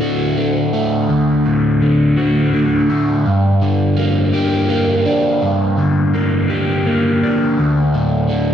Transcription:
0.00 0.72 D2 medium
0.00 1.09 A2 medium
0.00 0.36 D3 medium
0.00 1.81 F#4 medium
0.37 1.80 D3 medium
0.73 2.53 A3 medium
1.09 2.89 D2 medium
1.46 3.25 A2 medium
1.81 2.52 D3 medium
2.17 3.25 F#4 medium
2.54 3.25 D3 medium
2.90 3.25 A3 medium
3.26 5.06 G2 medium
3.62 5.42 D3 medium
3.97 4.68 A#3 medium
4.34 6.14 G4 medium
4.69 6.13 A#3 medium
5.06 7.23 D4 medium
5.43 7.22 G2 medium
5.78 7.58 D3 medium
6.14 6.85 A#3 medium
6.50 7.58 G4 medium
6.86 7.58 A#3 medium
7.23 8.54 D4 medium
7.59 8.54 D2 medium
7.94 8.54 A2 medium
8.29 8.54 D3 medium

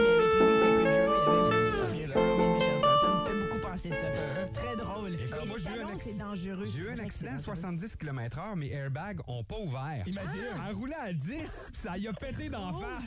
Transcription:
0.00 0.21 F3 medium
0.00 0.22 A3 medium
0.00 0.22 D4 medium
0.00 0.22 A4 medium
0.00 0.21 A#4 medium
0.20 0.84 A4 loud
0.40 0.58 E3 medium
0.40 0.58 A3 medium
0.40 0.58 C#4 medium
0.40 0.58 A4 medium
0.61 1.13 E3 medium
0.61 1.13 A3 medium
0.61 0.67 C4 medium
0.61 1.14 A4 medium
0.67 1.16 C#4 medium
0.85 1.09 C#5 medium
1.08 1.50 D5 loud
1.26 1.96 F3 medium
1.26 1.96 A3 medium
1.26 1.96 D4 medium
1.26 1.96 A4 medium
1.51 1.91 A4 medium
2.15 2.33 F3 medium
2.15 2.33 A3 medium
2.15 2.33 C4 medium
2.15 2.33 A4 medium
2.15 2.57 C5 loud
2.38 2.89 F3 medium
2.38 2.89 A3 medium
2.38 2.90 C4 medium
2.38 2.90 A4 medium
2.60 2.80 C5 loud
2.83 3.29 D5 loud
3.03 3.72 F3 medium
3.03 3.72 A3 medium
3.03 3.72 D4 medium
3.03 3.72 A4 medium
3.27 3.70 A4 loud
3.90 4.08 E3 medium
3.90 4.08 A3 medium
3.90 4.08 C#4 medium
3.90 4.08 A4 medium
3.90 4.32 C#5 loud
4.12 4.64 E3 medium
4.12 4.64 A3 medium
4.12 4.65 C#4 medium
4.12 4.18 G#4 medium
4.19 4.67 A4 medium
4.35 4.45 C#5 loud
4.57 4.91 D5 loud
4.77 5.47 F3 medium
4.77 5.47 A3 medium
4.77 5.47 D4 medium
4.77 5.47 A4 medium
4.94 5.01 A#4 medium
5.00 5.65 A4 loud
5.65 5.83 F3 medium
5.65 5.83 A3 medium
5.65 5.83 C4 medium
5.65 5.97 F4 loud
5.65 5.83 A4 medium
5.86 6.39 F3 medium
5.86 6.39 A3 medium
5.86 6.39 C4 medium
5.86 5.93 G4 medium
5.92 6.42 A4 medium
5.98 6.29 C5 loud
6.32 6.56 A4 loud
6.53 7.22 F3 medium
6.53 7.22 A3 medium
6.53 7.22 D4 medium
6.53 6.78 G4 loud
6.53 7.22 A4 medium
6.77 7.23 F4 loud
7.22 8.08 D4 medium
7.41 7.59 F3 medium
7.41 7.59 A3 medium
7.41 7.59 D4 medium
7.41 7.59 A4 medium
7.63 7.68 E3 medium
7.63 8.15 A3 medium
7.63 8.15 D4 medium
7.63 8.15 A4 medium
7.68 8.17 F3 medium

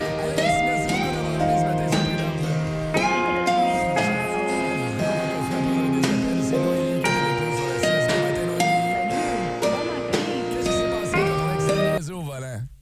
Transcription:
0.00 0.55 D#2 medium
0.00 2.94 D#2 medium
0.00 2.42 D#3 medium
0.00 2.90 D#3 medium
0.00 1.91 A#3 medium
0.00 0.36 D#4 medium
0.00 2.90 D#4 medium
0.00 2.89 G4 medium
0.00 2.90 G4 medium
0.00 0.86 A#4 medium
0.00 0.37 D#5 medium
0.00 2.68 D#5 medium
0.36 1.39 D#4 medium
0.36 0.85 F5 medium
0.36 ride medium
0.87 2.60 D#2 loud
0.87 2.43 A#2 medium
0.87 2.91 C5 medium
0.87 1.63 G5 medium
0.87 kick medium
0.87 ride medium
1.39 2.88 D#4 medium
1.39 3.41 F5 medium
1.39 ride soft
1.63 1.91 F5 medium
1.92 2.18 G#3 medium
1.92 2.96 G5 loud
1.92 snare medium
1.92 ride medium
2.18 2.94 A#3 soft
2.43 2.94 D#3 medium
2.43 ride soft
2.94 4.66 F2 medium
2.94 6.99 F2 medium
2.94 7.00 F3 medium
2.94 7.01 G#3 medium
2.94 11.11 C4 medium
2.94 3.63 F4 medium
2.94 6.99 G#4 medium
2.94 3.43 G#5 loud
2.94 kick medium
2.94 ride medium
3.46 6.52 F3 medium
3.46 5.48 F5 medium
3.46 ride medium
3.63 3.93 D#4 medium
3.96 6.03 G#3 medium
3.96 7.13 G#4 loud
3.96 7.30 G#5 medium
3.96 snare medium
3.96 ride medium
4.48 5.50 C4 medium
4.48 ride medium
4.99 6.71 F2 loud
4.99 6.53 C3 medium
4.99 7.52 D#5 medium
4.99 kick medium
4.99 ride medium
5.50 8.07 C4 medium
5.50 ride soft
6.02 7.05 G#3 medium
6.02 snare medium
6.02 ride medium
6.53 6.98 F3 medium
6.53 7.51 C5 medium
6.53 ride medium
7.04 8.76 A#1 medium
7.04 9.09 A#2 medium
7.04 11.12 D3 medium
7.04 9.07 A#3 medium
7.04 8.60 A#4 medium
7.04 7.83 G5 loud
7.04 kick medium
7.04 ride medium
7.56 ride medium
7.83 8.60 D#5 medium
8.08 10.13 F4 medium
8.08 snare medium
8.08 ride medium
8.59 9.62 A#4 medium
8.59 9.58 F5 medium
8.59 ride soft
9.10 10.82 A#1 medium
9.10 11.16 A#2 medium
9.10 11.14 G#3 medium
9.10 kick medium
9.10 ride medium
9.61 11.17 A#4 medium
9.61 10.65 D5 medium
9.61 ride medium
10.12 11.10 F4 medium
10.12 11.63 A#4 medium
10.12 snare medium
10.12 ride medium
10.64 11.68 D#5 medium
10.64 ride soft
11.14 11.98 D#2 medium
11.14 11.98 D#3 medium
11.14 11.98 D#4 medium
11.14 11.98 G4 medium
11.14 11.98 A#4 medium
11.14 kick medium
11.14 ride medium
11.67 11.98 D#3 medium
11.67 11.98 D#5 medium
11.67 ride soft

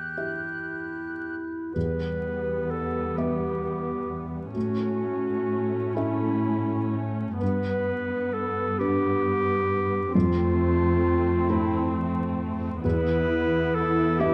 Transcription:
0.00 1.72 E2 soft
0.00 1.36 G4 soft
0.00 0.13 E5 soft
0.00 1.35 F#6 soft
0.15 1.76 E4 soft
0.15 1.72 G4 soft
0.15 1.72 E5 soft
1.74 4.51 E2 soft
1.74 3.13 E2 soft
1.74 4.51 G3 soft
1.74 4.51 B3 soft
1.74 2.72 B4 soft
2.71 3.19 A4 soft
3.17 4.51 B3 soft
3.17 4.37 G4 soft
3.17 4.52 G4 soft
3.17 4.52 E5 soft
4.54 7.37 A2 soft
4.54 5.92 A2 soft
4.54 7.41 A3 soft
4.54 7.37 C#4 soft
4.54 5.96 F#4 medium
5.94 7.37 C#4 soft
5.94 7.11 E4 medium
5.94 7.37 A4 soft
5.94 7.38 E5 soft
7.41 8.76 G2 soft
7.41 10.11 G2 soft
7.41 10.11 B3 soft
7.41 8.35 B4 medium
8.34 8.80 A4 medium
8.79 10.11 D4 soft
8.79 10.14 G4 medium
8.79 10.11 B4 soft
10.14 12.80 F2 soft
10.14 11.46 F2 soft
10.14 12.80 A3 soft
10.14 12.84 C4 soft
10.14 11.51 F4 medium
11.49 12.80 A3 soft
11.49 11.94 E4 medium
11.49 12.80 A4 soft
11.49 12.81 C5 soft
12.83 14.33 E2 medium
12.83 14.16 E2 soft
12.83 14.33 B3 medium
12.83 14.33 E4 medium
12.83 13.77 B4 medium
13.75 14.21 A4 medium
14.20 14.33 B3 soft
14.20 14.33 E4 soft
14.20 14.33 G4 medium
14.20 14.33 E5 soft

